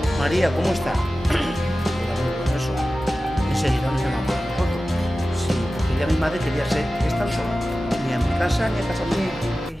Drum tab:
CC |x-------|--------|--------|--------|
HH |-xxxxxxx|xxxxxxxx|xxxxxxxx|xxxxxxxx|
SD |--o---o-|-oo---o-|--o---o-|--o---o-|
BD |o--oo---|o--oo--o|---oo--o|---oo---|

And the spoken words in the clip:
María, ¿cómo estás? Y era muy bueno eso. Enseguida nos llamaban a nosotros. Sí, porque ella, mi madre, quería ser, estar sola. Ni a mi casa ni a casa de mi hermana. sí, sí,